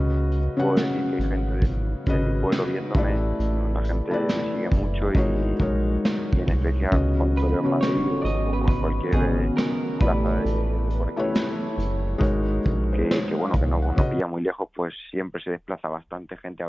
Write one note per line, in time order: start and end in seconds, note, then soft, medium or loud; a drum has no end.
0.00 0.49 C#2 loud
0.00 0.37 C#3 medium
0.00 0.37 C#4 medium
0.00 0.37 F#4 medium
0.00 0.38 B4 medium
0.00 0.38 D#5 medium
0.32 closed hi-hat medium
0.57 1.68 C#3 medium
0.57 1.68 C#4 medium
0.57 1.69 F#4 medium
0.57 1.69 B4 medium
0.57 1.69 F#5 loud
0.76 snare loud
0.76 closed hi-hat medium
1.19 1.95 G#1 medium
1.19 closed hi-hat medium
1.62 kick medium
1.62 closed hi-hat medium
2.06 2.45 G#1 medium
2.06 2.95 C#3 medium
2.06 2.95 C#4 medium
2.06 2.96 F#4 medium
2.06 2.96 B4 medium
2.06 2.96 D#5 loud
2.06 kick medium
2.06 closed hi-hat medium
2.52 snare loud
2.52 closed hi-hat medium
2.94 3.33 A1 loud
2.94 3.83 A3 medium
2.94 3.84 E4 medium
2.94 3.84 G4 medium
2.94 3.85 B4 medium
2.94 kick loud
2.94 closed hi-hat medium
2.99 3.85 D5 medium
3.39 4.02 A1 loud
3.39 closed hi-hat medium
3.84 closed hi-hat medium
4.10 5.15 A3 medium
4.10 5.15 E4 medium
4.10 5.16 G4 medium
4.10 5.16 B4 medium
4.10 5.17 D5 medium
4.29 snare loud
4.29 closed hi-hat medium
4.72 5.10 F#1 medium
4.72 kick medium
4.72 closed hi-hat medium
5.14 5.53 G#1 loud
5.14 5.53 G#3 medium
5.14 5.53 D#4 medium
5.14 5.54 F#4 medium
5.14 5.54 A#4 medium
5.14 5.54 C#5 medium
5.14 kick medium
5.14 closed hi-hat medium
5.59 5.98 A#1 loud
5.59 6.61 G#3 medium
5.59 6.61 D#4 medium
5.59 6.62 F#4 medium
5.59 6.62 A#4 medium
5.59 6.62 C#5 medium
5.59 kick medium
5.59 closed hi-hat soft
6.05 snare loud
6.05 closed hi-hat medium
6.33 kick medium
6.47 6.86 C2 medium
6.47 kick medium
6.47 open hi-hat soft
6.91 7.55 C#2 loud
6.91 7.42 C#3 medium
6.91 9.98 D#3 medium
6.91 10.41 B3 medium
6.91 7.43 C#4 medium
6.91 9.98 C#4 medium
6.91 9.98 F#4 medium
6.91 7.43 F#4 medium
6.91 7.44 B4 medium
6.91 7.44 D#5 medium
6.91 kick medium
6.91 closed hi-hat medium
7.37 7.80 B4 medium
7.37 closed hi-hat medium
7.63 8.74 C#3 medium
7.63 8.74 C#4 medium
7.63 8.75 F#4 medium
7.63 8.75 B4 medium
7.63 8.75 C#5 medium
7.81 8.21 C#5 loud
7.81 snare loud
7.81 closed hi-hat medium
8.22 9.00 G#1 medium
8.22 8.25 D5 medium
8.22 8.53 D#5 loud
8.26 closed hi-hat medium
8.53 8.58 B4 loud
8.68 9.13 B4 medium
8.68 kick medium
8.68 closed hi-hat medium
9.12 9.51 G#1 medium
9.12 10.00 C#3 medium
9.12 10.02 B3 medium
9.12 10.01 C#4 medium
9.12 10.01 F#4 medium
9.12 9.25 G#4 medium
9.12 10.02 D#5 medium
9.12 kick medium
9.12 closed hi-hat medium
9.57 10.01 A#4 loud
9.57 snare loud
9.57 closed hi-hat medium
9.99 10.39 A1 loud
9.99 10.44 D3 medium
9.99 10.88 A3 medium
9.99 10.44 A3 medium
9.99 10.88 E4 medium
9.99 10.89 G4 medium
9.99 10.44 G4 medium
9.99 10.89 B4 medium
9.99 11.73 B4 medium
9.99 10.90 D5 medium
9.99 kick loud
9.99 closed hi-hat medium
10.45 11.07 A1 loud
10.45 closed hi-hat medium
10.90 closed hi-hat medium
11.16 12.21 A3 medium
11.16 12.21 E4 medium
11.16 12.22 G4 medium
11.16 12.22 B4 medium
11.16 12.20 C#5 loud
11.35 snare loud
11.35 closed hi-hat medium
11.78 12.15 F#1 medium
11.78 closed hi-hat medium
12.18 12.59 G#1 loud
12.18 12.58 G#3 loud
12.18 12.58 D#4 medium
12.18 12.58 F#4 medium
12.18 12.59 A#4 medium
12.18 12.59 C#5 loud
12.18 kick medium
12.23 closed hi-hat medium
12.65 13.04 A#1 loud
12.65 12.92 A#4 medium
12.65 kick medium
12.65 closed hi-hat medium
12.93 13.08 C5 medium
13.11 13.37 C#5 medium
13.11 snare loud
13.11 closed hi-hat medium
13.39 13.80 F5 medium
13.53 13.92 C2 medium
13.53 kick medium
13.53 closed hi-hat medium
13.82 14.20 F#5 medium
13.96 14.20 C#3 medium
13.96 14.20 C#4 medium
13.96 14.20 F#4 medium
13.96 14.20 B4 medium
13.96 14.20 D#5 medium
13.96 kick medium
13.96 closed hi-hat medium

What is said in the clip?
puedo decir que hay gente de mi pueblo viéndome, La gente me sigue mucho y, y en especial cuando toreo en Madrid o, en cualquier eh, plaza de, por aquí que, bueno, que no, no pilla muy lejos, pues siempre se desplaza bastante gente a